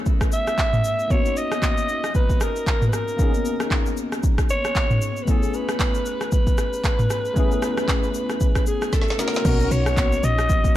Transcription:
Already playing: A3 B3 C#4 E4 A#4 B4
0.06 kick, shaker
0.21 kick, cross-stick, shaker
0.32 E5, shaker
0.47 cross-stick, shaker
0.58 kick, clap, shaker
0.73 mid tom, shaker
0.84 shaker
0.99 shaker
1.08 A#3 B3 C#4 C#5, kick, shaker
1.12 D#4 F#4
1.26 shaker
1.37 D#5, shaker
1.52 cross-stick, shaker
1.62 kick, clap, shaker
1.77 shaker
1.89 shaker
2.04 cross-stick, shaker
2.15 B4, kick, shaker
2.30 kick, shaker
2.41 A#4, cross-stick, shaker
2.56 shaker
2.67 A#4, kick, clap, shaker
2.82 mid tom, shaker
2.88 B4
2.93 A#4, cross-stick, shaker
3.08 shaker
3.16 A#3 B3 C#4, kick, shaker
3.21 D#4 G#4
3.34 shaker
3.45 shaker
3.60 cross-stick, shaker
3.71 kick, clap, shaker
3.86 shaker
3.97 shaker
4.12 cross-stick, shaker
4.23 kick, shaker
4.38 kick, cross-stick, shaker
4.49 C#5, shaker
4.65 cross-stick, shaker
4.75 kick, clap, shaker
4.91 mid tom, shaker
5.02 shaker
5.17 shaker
5.23 A3 B3 B4
5.28 C#4 E4 G#4 A4, kick, shaker
5.43 shaker
5.54 B4, shaker
5.69 cross-stick, shaker
5.80 kick, clap, shaker
5.95 shaker
6.06 shaker
6.21 cross-stick, shaker
6.32 B4, kick, shaker
6.47 kick, shaker
6.58 cross-stick, shaker
6.73 shaker
6.84 kick, clap, shaker
6.99 mid tom, shaker
7.10 cross-stick, shaker
7.25 shaker
7.34 A3 B3 C#4, kick, shaker
7.38 E4 G#4
7.51 shaker
7.62 cross-stick, shaker
7.77 cross-stick, shaker
7.88 kick, clap, shaker
8.03 shaker
8.14 shaker
8.30 cross-stick, shaker
8.40 kick, shaker
8.55 kick, cross-stick, shaker
8.66 G#4, shaker
8.82 cross-stick, shaker
8.93 A4, kick, snare, shaker
9.02 snare
9.08 snare, shaker
9.18 A3 B3 C#4 E4 F#4 A#4, snare, shaker
9.28 snare
9.34 snare, shaker
9.42 B1 A#3 B3 C#4, kick, crash, shaker
9.47 D#4 F#4
9.60 shaker
9.71 B1 C#5, shaker
9.86 cross-stick, shaker
9.97 kick, clap, shaker
10.12 shaker
10.23 A#1 D#5, shaker
10.39 cross-stick, shaker
10.49 kick, shaker
10.64 kick, shaker

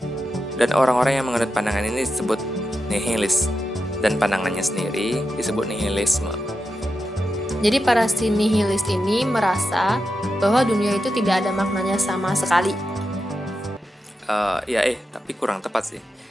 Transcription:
Already playing: D2 A3 F#4 A4 D5
0.00 D3, high conga, cabasa
0.17 cabasa
0.34 C#3, high conga, cabasa
0.51 cabasa
0.68 D3, cabasa
0.85 cabasa
1.02 D3, cabasa
1.20 cabasa
1.36 A2, cabasa
1.54 cabasa
1.71 D2, cabasa
1.88 cabasa
2.05 D2, cabasa
2.22 high conga, cabasa
2.39 A2, cabasa
2.56 high conga, cabasa
2.73 D2, cabasa
2.90 high conga, cabasa
3.07 F#2, high conga, cabasa
3.24 cabasa
3.41 D2, cabasa
3.59 cabasa
3.75 F#2, cabasa
3.93 cabasa
4.10 D3, cabasa
4.27 cabasa
4.44 C#3, cabasa
4.61 cabasa
4.78 D3, high conga, cabasa
4.95 cabasa
5.12 D3, cabasa
5.29 cabasa
5.46 A2, high conga, cabasa
5.63 cabasa
5.80 D2, high conga, cabasa
5.97 cabasa
6.14 D2, cabasa
6.31 cabasa
6.48 A2, cabasa
6.65 cabasa
6.82 D2, cabasa
6.99 cabasa
7.16 F#2, cabasa
7.33 cabasa
7.50 D2, cabasa
7.67 high conga, cabasa
7.84 F#2, cabasa
8.01 high conga, cabasa
8.18 D2, cabasa
8.35 high conga, cabasa
8.52 G2 B3 G4 D5 B5, high conga, cabasa
8.69 cabasa
8.87 G2, cabasa
9.04 cabasa
9.21 D3 C#6, cabasa
9.38 cabasa
9.55 G2, cabasa
9.72 B5, cabasa
9.89 B2, cabasa
10.06 cabasa
10.23 G2, high conga, cabasa
10.40 C#6, cabasa
10.57 C#3, cabasa
10.74 cabasa
10.91 G3, high conga, cabasa
11.08 cabasa
11.25 F#3 E5 C#6, high conga, cabasa
11.42 cabasa
11.59 G3, cabasa
11.77 cabasa
11.93 G3, cabasa
12.11 cabasa
12.28 D3 B5, cabasa
12.45 cabasa
12.62 G2 A5, cabasa
12.79 cabasa
12.96 G2, cabasa
13.13 high conga, cabasa
13.23 A5
13.30 D3 G5, cabasa
13.47 high conga, cabasa
13.64 G2, cabasa

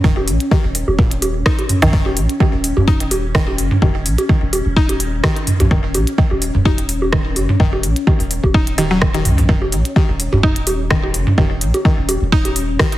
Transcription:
Already playing: C#4
0.04 D#1 D#3, kick
0.17 low bongo
0.28 A#1, open hi-hat
0.40 closed hi-hat
0.51 D#3, kick, low bongo
0.64 D#1
0.75 open hi-hat
0.88 D#1, low bongo
0.99 A#2, kick
1.11 closed hi-hat
1.22 open hi-hat, low bongo
1.46 D#4, kick, cross-stick
1.59 closed hi-hat, low bongo
1.69 mid tom, open hi-hat
1.82 A#1 D#3, closed hi-hat, mid tom
1.93 D#1 D#3, kick
2.06 low bongo
2.17 A#1, open hi-hat
2.29 closed hi-hat
2.40 D#3, kick, low bongo
2.53 D#1
2.64 open hi-hat
2.77 D#1, mid tom, low bongo
2.88 D#4, kick
3.00 closed hi-hat
3.11 open hi-hat, low bongo
3.35 D#3, kick, cross-stick
3.48 low bongo
3.58 F#1, open hi-hat
3.71 mid tom
3.82 D#1 D#3, kick, low bongo
4.06 A#1, open hi-hat
4.18 closed hi-hat, low bongo
4.29 D#3, kick
4.42 D#1
4.53 open hi-hat, low bongo
4.66 D#1
4.77 D#4, kick
4.89 closed hi-hat, low bongo
5.00 open hi-hat
5.24 D#3, kick, cross-stick, low bongo
5.36 closed hi-hat
5.47 mid tom, open hi-hat
5.60 A#1, closed hi-hat, mid tom, low bongo
5.71 D#1 D#3, kick
5.94 A#1, open hi-hat, low bongo
6.07 closed hi-hat
6.18 D#3, kick
6.31 D#1, low bongo
6.42 open hi-hat
6.55 D#1, mid tom
6.65 D#4, kick, low bongo
6.78 closed hi-hat
6.89 open hi-hat
7.02 low bongo
7.13 D#3, kick, cross-stick
7.36 F#1, open hi-hat, low bongo
7.49 mid tom
7.60 D#1 D#3, kick
7.73 low bongo
7.83 A#1, open hi-hat
7.96 closed hi-hat
8.07 D#3, kick, low bongo
8.20 D#1, open hi-hat
8.31 open hi-hat
8.44 D#1, kick, low bongo
8.54 D#4, kick
8.67 closed hi-hat
8.78 D#3, open hi-hat, low bongo
8.91 F#3
9.02 D#3, kick, cross-stick
9.14 D#3, closed hi-hat, low bongo
9.25 C#2, mid tom, open hi-hat
9.38 A#1, mid tom, open hi-hat
9.49 D#1 D#3 C#4, kick
9.62 low bongo
9.72 A#1, open hi-hat
9.85 closed hi-hat
9.96 D#3, kick, low bongo
10.09 D#1
10.20 open hi-hat
10.33 D#1, mid tom, low bongo
10.43 D#4, kick
10.56 closed hi-hat
10.67 open hi-hat, low bongo
10.91 D#3, kick, cross-stick
11.03 low bongo
11.14 F#1, open hi-hat
11.27 mid tom
11.38 D#1 D#3, kick, low bongo
11.61 A#1, open hi-hat
11.74 closed hi-hat, low bongo
11.85 D#3, kick
11.98 D#1
12.09 open hi-hat, low bongo
12.22 D#1
12.32 D#4, kick
12.45 closed hi-hat, low bongo
12.56 open hi-hat
12.79 D#3, kick, cross-stick, low bongo
12.92 closed hi-hat

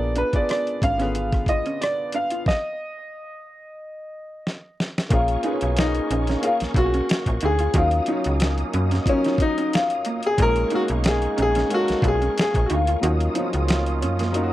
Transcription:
Already playing: A#1 B3 D4 F4 G#4 A#4 D5
0.16 D4 B4, closed hi-hat
0.32 G#1 B3 D4 F4 G#4 D5, kick, closed hi-hat
0.36 B4
0.49 D5, muted clean electric guitar stroke, cross-stick, closed hi-hat
0.67 closed hi-hat
0.82 G#1 C#4 F5, kick, closed hi-hat
0.97 D3 B3 C#4 F4 G#4, closed hi-hat
1.02 B4, cross-stick
1.15 muted clean electric guitar stroke, closed hi-hat
1.32 kick, cross-stick, closed hi-hat
1.46 F4 D#5, kick, closed hi-hat
1.66 C#4, closed hi-hat
1.81 D5, muted clean electric guitar stroke, cross-stick, closed hi-hat
2.12 D4 F5, closed hi-hat
2.30 F4, closed hi-hat
2.46 D#5, kick, snare
4.47 snare
4.80 snare
4.98 snare
5.09 A#1 A#3 C#4 F4 G#4 A#4 F5 G#5 C#6, kick, closed hi-hat
5.13 A#4
5.28 closed hi-hat
5.42 A#3 C#4 D#4 F4 G#4, closed hi-hat
5.47 B4
5.53 C#5
5.61 B1, closed hi-hat
5.77 D#4, muted clean electric guitar stroke, snare, closed hi-hat
5.95 closed hi-hat
6.11 A#1 C#4, closed hi-hat
6.27 C#4, snare, closed hi-hat
6.42 A#3 C#4 F4 G#4 A#4 F5, muted clean electric guitar stroke, closed hi-hat
6.60 B1, snare, closed hi-hat
6.74 B1 F4 F#4, kick, closed hi-hat
6.94 C#4, closed hi-hat
7.09 muted clean electric guitar stroke, snare, closed hi-hat
7.26 A#1, kick, closed hi-hat
7.41 D2 D#4, closed hi-hat
7.45 G#4
7.59 F4, closed hi-hat
7.73 D#2 F#3 A#3 C#4 D#4 F4 F#4 C#5 D#5 D#6, kick, closed hi-hat
7.78 F4 A#4
7.91 closed hi-hat
8.06 F#3 C#4 D#4, closed hi-hat
8.10 D#4 F4 C#5
8.24 C#2, closed hi-hat
8.40 muted clean electric guitar stroke, snare, closed hi-hat
8.58 closed hi-hat
8.73 F#2 C#4, closed hi-hat
8.91 C#4, snare, closed hi-hat
9.06 F#3 C#4 D#4 F4, kick, closed hi-hat
9.10 A#4
9.24 D#4, snare, closed hi-hat
9.38 D#4, muted clean electric guitar stroke, kick, closed hi-hat
9.58 C#4, closed hi-hat
9.73 F4, snare, closed hi-hat
9.90 closed hi-hat
10.05 A#3, closed hi-hat
10.23 G#4, closed hi-hat
10.37 A#1 G#3 A#3 C#4 D#4 F4 A#4 F5 G#5 C#6, kick, closed hi-hat
10.42 G#4 A#4
10.56 closed hi-hat
10.70 G#3 A#3 C#4 D#4 F5, closed hi-hat
10.75 F#4 A#4
10.88 B1, closed hi-hat
11.04 muted clean electric guitar stroke, snare, closed hi-hat
11.08 G#4
11.22 closed hi-hat
11.38 A#1 C#4, closed hi-hat
11.42 G#4
11.55 C#4, snare, closed hi-hat
11.69 G#3 A#3 C#4 F5, muted clean electric guitar stroke, closed hi-hat
11.74 F#4 A4
11.80 A#4
11.88 B1, snare, closed hi-hat
12.02 B1 F4, kick, closed hi-hat
12.08 G#4
12.22 C#4, closed hi-hat
12.38 G#4, muted clean electric guitar stroke, snare, closed hi-hat
12.54 A#1, kick, closed hi-hat
12.66 F#4, closed hi-hat
12.70 D2 D#4 F4
12.87 F4, closed hi-hat
13.01 D#2 F#3 A#3 C#4 D#4 F4 F#4 C#5 D#5 F5 D#6, closed hi-hat
13.05 F4
13.20 closed hi-hat
13.34 F3 A#3 C#4 D#4, closed hi-hat
13.38 F#3 F4
13.53 C#2, closed hi-hat
13.68 muted clean electric guitar stroke, snare, closed hi-hat
13.86 closed hi-hat
14.02 F#2 C#4, closed hi-hat
14.19 A#3, snare, closed hi-hat
14.32 F#3 A#3 C#4 D#4, closed hi-hat
14.37 F4
14.43 F#4

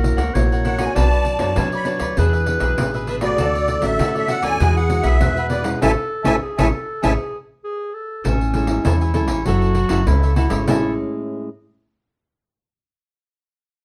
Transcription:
Already playing: A#1 A#3 A#4
0.03 E4 F#4 C#5, muted cavaquinho stroke, pandeiro
0.17 C#2 A#4 C#5 F#5, pandeiro
0.34 A#1 A#3 E4 F#4 C#5, pandeiro
0.52 A#4 C#5 F#5, pandeiro
0.64 E4 A#4 C#5 F#5, pandeiro
0.78 D4 F#4 A#4 C#5 F#5 G#5, pandeiro
0.95 B1 B3 D4 B4 C#5 D5 A5, pandeiro
1.11 B4 C#5 D5, pandeiro
1.25 muted cavaquinho stroke, pandeiro
1.39 F#2 D4 F#4 C#5 A5, pandeiro
1.56 B2 F#3 D4 B4 C#5 D5, pandeiro
1.72 B4 C#5 D5 B5, pandeiro
1.85 D4 F#4 B4 C#5 D5, pandeiro
1.99 D2 B4 C#5 D5, pandeiro
2.17 E2 E3 B3 D4 G#4 B4 E5, pandeiro
2.33 G#4 B4 E5, pandeiro
2.46 B3 D4 G#4, muted cavaquinho stroke, pandeiro
2.60 B1 G#4 B4 E5, pandeiro
2.78 A1 B2 B3 D4 G#4, pandeiro
2.94 G#4 B4 E5, pandeiro
3.07 D4 G#4 B4 E5, pandeiro
3.21 A3 F#4 G#4 B4 D5 E5, pandeiro
3.33 G#4
3.38 D2 D3 F#4 A4 C#5 D5, pandeiro
3.55 A4 C#5 D5, pandeiro
3.68 muted cavaquinho stroke, pandeiro
3.82 A1 A3 C#4 F#4 E5, pandeiro
3.99 A2 D3 F#4 A4 C#5 D5, pandeiro
4.15 A4 C#5 D5 E5, pandeiro
4.28 A3 C#4 F#4 A4 C#5 D5 F#5, pandeiro
4.43 D#2 A4 C#5 D5 G#5, pandeiro
4.60 E2 E3 G#3 B3 E4 F#4 G#4 B4 F#5, pandeiro
4.76 G#4 B4 F#5, pandeiro
4.90 G#3 B3 F#4, muted cavaquinho stroke, pandeiro
5.03 B1 G#4 B4 E5 F#5, pandeiro
5.21 E2 B2 G#3 B3 F#4 B4, pandeiro
5.37 G#4 B4 F#5, pandeiro
5.50 E4 G#4 B4 D5 F#5, pandeiro
5.64 G#3 C#4 E4 G#4 B4 F#5, pandeiro
5.81 A1 A3 C#4 E4 A4 C#5 E5 G#5 A5, pandeiro
6.24 A1 A3 C#4 E4 A4 C#5 E5 G#5 A5, pandeiro
6.42 G#4
6.58 A1 A3 C#4 E4 A4 C#5 E5 G#5 A5, pandeiro
6.72 A4
7.03 A1 A3 C#4 E4 G#4 A4 C#5 E5 G#5 A5, pandeiro
7.64 G#4
7.94 A4
8.24 A1 A2 C#4 A4 C#5 E5 G#5, pandeiro
8.41 pandeiro
8.54 G#3 C#4 E4 A4 C#5 E5 G#5, pandeiro
8.67 G#3 C#4 E4, pandeiro
8.85 E2 E3 E4 A4 C#5 E5 G#5, pandeiro
9.01 C#5 E5 G#5, pandeiro
9.14 G#3 C#4 E4 A4 C#5 E5 G#5, pandeiro
9.28 A1 C#5 E5 G#5, pandeiro
9.46 F#1 F#3 C#4 E4 F#4 A4 C#5 E5, pandeiro
9.62 pandeiro
9.75 F#4 A4 C#5 E5, pandeiro
9.89 F#1 C#4 E4 F#4 A4 C#5 E5, pandeiro
10.07 C#2 C#3 C#4 E4 A4, pandeiro
10.23 A4 C#5 E5, pandeiro
10.36 C#4 E4 F#4 A4 C#5 E5, pandeiro
10.50 G#1 G#3 C#4 E4 A4 C#5 E5, pandeiro
10.67 A1 A2 G#3 C#4 E4 A4 C#5 E5 G#5, pandeiro

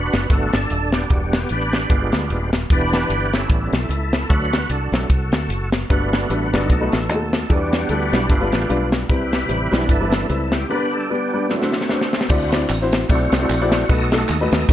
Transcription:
Already playing: E1 D4 F#4 B4
0.13 F#1, snare, closed hi-hat
0.30 G1 A3 B3 D4 F#4 A4, kick, closed hi-hat
0.53 G1, snare, closed hi-hat
0.70 D#1, closed hi-hat
0.93 B3 D4 G4, snare, closed hi-hat
1.10 E1 G3 D4 F#4, kick, closed hi-hat
1.33 snare, closed hi-hat
1.49 A1 D4 G4 B4, closed hi-hat
1.73 snare, closed hi-hat
1.90 G1 G#3 B3 F4, kick, closed hi-hat
2.12 D2, snare, closed hi-hat
2.30 D#1, closed hi-hat
2.53 snare, closed hi-hat
2.70 E1 E3 B3 D4 G4 B4, kick, closed hi-hat
2.93 snare, closed hi-hat
3.09 G1, closed hi-hat
3.33 C#4 E4 A4, snare, closed hi-hat
3.49 A1 G3 B3 C#4, kick, closed hi-hat
3.73 B1, snare, closed hi-hat
3.89 C#2, closed hi-hat
4.13 snare, closed hi-hat
4.29 D2 F#3 A3 D4 F#4 B4, kick, closed hi-hat
4.53 snare, closed hi-hat
4.70 C2 D4 F#4 A4, closed hi-hat
4.92 B1 F#3 A3 D4, snare, closed hi-hat
5.10 C2, kick, closed hi-hat
5.32 D2, snare, closed hi-hat
5.49 F#1, closed hi-hat
5.72 snare, closed hi-hat
5.90 G1 G2 G3 A3 B3 D4 F#4 B4, kick, closed hi-hat
6.13 snare, closed hi-hat
6.30 A1 G3 D4 F#4 B4, closed hi-hat
6.53 G1 G3 D4 D#4 F#4 A4 B4, snare, closed hi-hat
6.70 B1 B2 A3 D#4 F#4, kick, closed hi-hat
6.81 A3 D#4 F#4 B4
6.92 A1, snare, closed hi-hat
7.09 D#2 A3 D#4 F#4 G#4, closed hi-hat
7.15 A4
7.33 snare, closed hi-hat
7.49 E2 E3 G3 B3 D4 E4 F#4 G4 A4, kick, closed hi-hat
7.54 B4
7.73 snare, closed hi-hat
7.89 D2 G3 D4 E4 G4 A4 B4, closed hi-hat
8.12 B1 G3 D4 E4 G4, snare, closed hi-hat
8.29 G1 G2 A3 B3 F4, kick, closed hi-hat
8.40 G3 D4 F4 B4
8.52 A1, snare, closed hi-hat
8.69 B1 G3 D4 F4 B4, closed hi-hat
8.92 snare, closed hi-hat
9.09 C2 C3 G3 C4 E4 G4 B4, kick, closed hi-hat
9.33 snare, closed hi-hat
9.49 A1 G3 C4 E4 B4, closed hi-hat
9.71 B1 E3 G3 B3 C4 D4 E4 G4, snare, closed hi-hat
9.89 G1 E4 A4, kick, closed hi-hat
10.00 G3 C4 E4 B4
10.12 snare, closed hi-hat
10.29 C#2 G3 C4 E4 B4, closed hi-hat
10.52 G4, snare, closed hi-hat
10.69 D3 G3 B3 D4 G4 A#4 B4
10.74 B4
10.94 A4
11.10 G3 B3 D4 G4 B4
11.33 G3 B3 D4 B4
11.50 D3 F#3 A3 C4 E4 F#4, snare
11.62 A3 D4 F#4 C5, snare
11.72 snare
11.81 snare
11.89 A3 D4 F#4 B4, snare
11.95 C5
12.01 snare
12.13 snare
12.21 snare
12.29 D2 D3 C4 E4 F#4 D5, kick, crash, tambourine
12.52 C4 E4 F#4 D5, snare, ride, tambourine
12.69 A1, clap, ride, tambourine
12.82 C4 E4 F#4 C5
12.92 snare, ride, tambourine
13.09 B1 A3 C4 E4 F#4 D5, kick, ride, tambourine
13.32 C2, snare, ride, tambourine
13.41 C4 E4 F#4 D5
13.49 A#1, clap, ride, tambourine
13.61 C4 E4 F#4 D5
13.72 snare, ride, tambourine
13.89 B1 B2 A3 D#4 F#4 A4 B4 D#5, kick, ride, tambourine
14.12 A3 D#4 F#4 A4, snare, ride, tambourine
14.28 D#2, clap, ride, tambourine
14.41 A3 D#4 F#4 B4
14.51 D#2, snare, ride, tambourine
14.69 E2, kick, ride, tambourine

